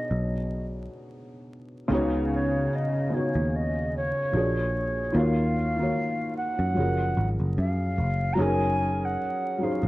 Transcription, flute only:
0.00 0.66 D#5 medium
2.34 2.77 C#5 medium
2.75 3.16 D#5 medium
3.14 3.57 C#5 medium
3.55 3.94 D#5 medium
3.97 5.18 C#5 loud
5.17 6.36 F5 loud
6.37 7.29 F#5 loud
7.60 8.35 F5 medium
8.33 8.43 A#5 medium
8.42 9.06 G#5 loud
9.05 9.64 F#5 loud
9.63 9.88 F5 medium

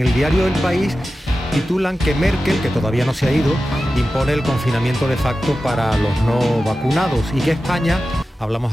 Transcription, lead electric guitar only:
3.73 4.20 E5 medium
4.22 4.46 E5 medium
4.46 4.71 C#5 medium
4.72 4.93 B4 medium
4.96 5.02 D5 medium
5.19 5.44 C#5 medium
5.42 5.65 B4 medium
5.67 6.63 A4 medium
6.63 7.11 G4 medium
7.65 8.13 C#5 medium
8.14 8.22 C#5 medium

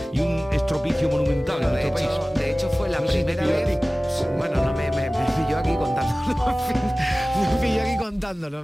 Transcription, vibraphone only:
0.18 0.86 D5 medium
0.91 1.28 C5 medium
1.28 1.55 B4 medium
1.58 1.63 E5 medium
1.64 2.39 D5 medium
2.37 3.49 C5 medium
3.47 4.52 D5 medium
4.57 5.02 E5 loud
5.06 5.14 F5 medium
5.16 5.68 F#5 medium
5.68 6.04 G5 medium
6.04 6.40 A5 loud
6.40 7.14 F#5 loud
7.13 8.02 G5 loud

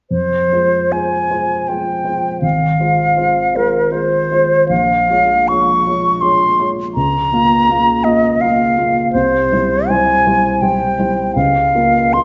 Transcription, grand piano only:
0.11 0.50 F2 soft
0.52 0.88 G#3 soft
0.52 0.89 F4 soft
0.52 0.89 C5 soft
0.92 1.27 G#3 soft
0.92 1.27 F4 soft
0.92 1.27 C5 soft
1.30 1.65 G#3 soft
1.30 1.65 F4 soft
1.30 1.65 C5 soft
1.69 2.03 G#3 soft
1.69 2.03 F4 soft
1.69 2.03 C5 soft
2.04 2.39 G#3 soft
2.04 2.39 F4 soft
2.04 2.39 C5 soft
2.42 2.79 G#1 soft
2.79 3.14 G#3 soft
2.79 3.14 F4 soft
2.79 3.14 C5 soft
3.16 3.51 G#3 soft
3.16 3.51 F4 soft
3.16 3.51 C5 soft
3.54 3.88 G#3 soft
3.54 3.88 F4 soft
3.54 3.89 C5 soft
3.91 4.27 G#3 soft
3.91 4.27 F4 soft
3.91 4.27 C5 soft
4.31 4.66 G#3 soft
4.31 4.66 F4 soft
4.31 4.67 C5 soft
4.70 5.08 A#1 soft
5.09 5.44 G#3 soft
5.09 5.45 F4 soft
5.09 5.45 C#5 soft
5.49 5.82 G#3 soft
5.49 5.83 F4 soft
5.49 5.83 C#5 soft
5.86 6.19 G#3 soft
5.86 6.19 F4 soft
5.86 6.19 C#5 soft
6.22 6.55 G#3 soft
6.22 6.55 F4 soft
6.22 6.55 C#5 soft
6.59 6.92 G#3 soft
6.59 6.92 F4 soft
6.59 6.92 C#5 soft
6.96 7.31 C#2 soft
7.32 7.65 A#3 soft
7.32 7.65 F4 soft
7.32 7.65 F5 soft
7.69 8.01 A#3 soft
7.69 8.01 F4 soft
7.69 8.02 F5 soft
8.04 8.37 A#3 soft
8.04 8.37 F4 soft
8.04 8.38 F5 soft
8.41 8.73 A#3 soft
8.41 8.73 F4 soft
8.41 8.73 F5 soft
8.78 9.10 A#3 soft
8.78 9.10 F4 soft
8.78 9.10 F5 soft
9.15 9.51 C2 soft
9.52 9.86 G3 soft
9.52 9.87 E4 soft
9.52 9.87 C5 soft
9.90 10.22 G3 soft
9.90 10.23 E4 soft
9.90 10.23 C5 soft
10.26 10.59 G3 soft
10.26 10.59 E4 soft
10.26 10.59 C5 soft
10.62 10.95 G3 soft
10.62 10.95 E4 soft
10.62 10.95 C5 soft
10.99 11.32 G3 soft
10.99 11.32 E4 soft
10.99 11.32 C5 soft
11.36 11.73 C#2 soft
11.75 12.09 A#3 soft
11.75 12.09 F4 soft
11.75 12.10 A#4 soft
12.14 12.24 A#3 soft
12.14 12.24 F4 soft
12.14 12.24 A#4 soft

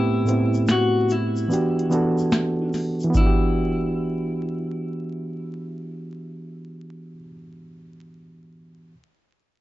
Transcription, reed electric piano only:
0.00 0.16 A2 medium
0.00 0.16 A3 medium
0.00 0.17 B3 medium
0.00 0.18 C4 medium
0.00 0.19 G4 medium
0.25 1.38 A2 medium
0.25 1.39 A3 medium
0.25 1.40 B3 medium
0.29 1.40 C4 medium
0.29 1.41 E4 medium
1.48 1.84 E3 medium
1.48 1.85 B3 medium
1.48 1.86 D4 medium
1.52 1.86 F#4 medium
1.52 1.87 G4 medium
1.89 2.71 E3 medium
1.89 2.72 B3 medium
1.89 2.73 D4 medium
1.89 2.73 F#4 medium
1.95 2.74 A4 medium
3.04 7.13 E3 medium
3.10 7.18 B3 medium
3.15 7.24 D4 medium
3.21 7.29 F#4 medium
3.26 7.34 G4 medium

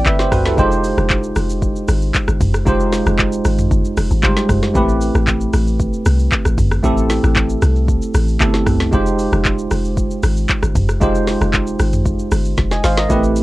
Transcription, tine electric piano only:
0.00 0.53 A3 medium
0.00 0.54 C4 medium
0.00 0.46 E4 medium
0.00 0.20 G4 medium
0.00 0.45 A4 medium
0.00 0.59 D5 medium
0.00 0.59 G5 medium
0.06 0.19 B4 medium
0.06 0.19 E5 medium
0.19 0.32 G4 medium
0.19 0.31 C5 medium
0.32 0.45 F#4 medium
0.32 0.45 B4 medium
0.45 0.71 E4 medium
0.45 0.70 A4 medium
0.56 2.62 G#3 medium
0.56 2.62 D#4 medium
0.56 2.63 F4 medium
0.56 2.63 G4 medium
0.56 2.63 C5 medium
2.65 4.19 G#3 medium
2.65 4.20 D#4 medium
2.65 4.20 F4 medium
2.65 4.20 G4 medium
2.65 4.21 C5 medium
4.22 4.29 G3 soft
4.22 4.75 D#4 medium
4.22 4.75 F4 medium
4.22 4.75 G4 medium
4.22 4.76 C5 medium
4.29 4.78 G#3 medium
4.74 6.79 A3 medium
4.74 6.80 C4 medium
4.74 6.80 E4 medium
4.74 6.80 G4 medium
4.74 6.81 B4 medium
6.83 8.37 A3 medium
6.83 8.37 C4 medium
6.83 8.37 E4 medium
6.83 8.38 G4 medium
6.83 8.38 A4 medium
8.40 8.92 A3 medium
8.40 8.47 B3 soft
8.40 8.93 E4 medium
8.40 8.92 G4 medium
8.40 8.93 A4 medium
8.46 8.96 C4 medium
8.91 10.97 G#3 medium
8.91 10.97 D#4 medium
8.91 10.97 F4 medium
8.91 10.98 G4 medium
8.91 10.98 C5 medium
11.00 13.05 G#3 medium
11.00 13.06 D#4 medium
11.00 13.06 F4 medium
11.00 13.07 G4 medium
11.00 12.30 C5 medium
12.72 12.84 D#5 medium
12.72 12.83 G#5 medium
12.84 12.97 C5 medium
12.84 12.97 F5 medium
12.98 13.23 A#4 medium
12.98 13.22 D#5 medium
13.09 13.43 A3 medium
13.09 13.16 B3 medium
13.09 13.43 E4 medium
13.09 13.43 G4 medium
13.09 13.43 B4 medium
13.16 13.43 C4 medium

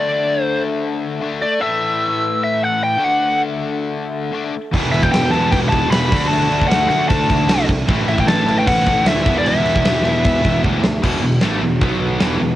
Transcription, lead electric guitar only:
0.00 0.42 D5 medium
0.42 0.61 C5 medium
1.42 1.61 D5 medium
1.61 2.42 E5 loud
2.44 2.60 E5 loud
2.64 2.81 F#5 loud
2.84 3.04 G5 loud
3.04 3.40 F#5 loud
4.92 5.03 E5 medium
5.03 5.11 G5 medium
5.12 5.33 G5 medium
5.31 5.53 A5 loud
5.51 5.57 G5 loud
5.69 5.90 A5 loud
5.90 6.32 B5 loud
6.28 6.67 A5 loud
6.68 6.87 F#5 loud
6.89 7.09 F#5 loud
7.09 7.64 A5 loud
8.09 8.19 E5 loud
8.20 8.24 G5 loud
8.28 8.58 A5 loud
8.59 8.67 G5 loud
8.67 9.08 F#5 loud
9.08 9.37 E5 loud
9.38 9.47 D5 loud
9.48 10.61 E5 loud

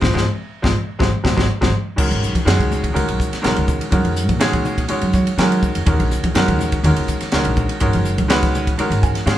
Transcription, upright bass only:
0.02 0.11 G#1 medium
0.15 0.24 G#1 medium
0.64 0.73 G#1 medium
1.00 1.09 G#1 medium
1.25 1.34 G#1 medium
1.37 1.46 G#1 medium
1.62 1.70 G#1 medium
1.98 2.09 C#2 medium
2.10 2.21 G#1 medium
2.22 2.33 B1 medium
2.46 2.57 F#2 medium
2.59 2.91 C#2 medium
2.95 3.06 C#2 medium
3.09 3.19 B1 medium
3.34 muted upright bass stroke soft
3.45 3.56 B1 medium
3.58 3.79 C#2 medium
3.92 4.04 F#2 medium
4.04 4.29 F2 medium
4.29 4.82 A#2 medium
4.89 muted upright bass stroke soft
5.02 5.12 F#2 medium
5.14 5.25 F#3 medium
5.37 5.59 F#3 medium
5.62 muted upright bass stroke soft
5.76 5.86 F2 medium
5.86 5.98 D#2 loud
6.00 6.10 A#1 medium
6.11 6.22 C#2 medium
6.35 6.46 F#2 medium
6.49 6.80 D#2 medium
6.83 6.95 D#2 loud
6.97 7.07 C#2 medium
7.22 muted upright bass stroke soft
7.33 7.44 C#2 loud
7.46 7.67 A#1 medium
7.81 7.92 G#1 medium
7.94 8.19 F#1 medium
8.18 8.71 C#2 medium
8.79 muted upright bass stroke soft
8.90 9.01 G#1 medium
9.03 9.14 G#2 medium
9.26 9.37 G#2 medium

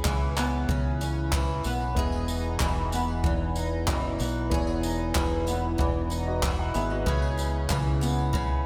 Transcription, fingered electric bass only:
0.05 0.65 C#2 medium
0.69 1.61 C#2 loud
1.65 1.94 B1 medium
1.97 2.56 E1 loud
2.61 3.88 E1 loud
3.88 4.17 F#1 medium
4.20 4.49 B1 loud
4.52 5.12 E1 loud
5.16 5.75 E1 loud
5.79 6.71 E1 loud
6.75 7.04 G#1 medium
7.07 7.66 C#2 loud
7.71 8.66 C#2 loud

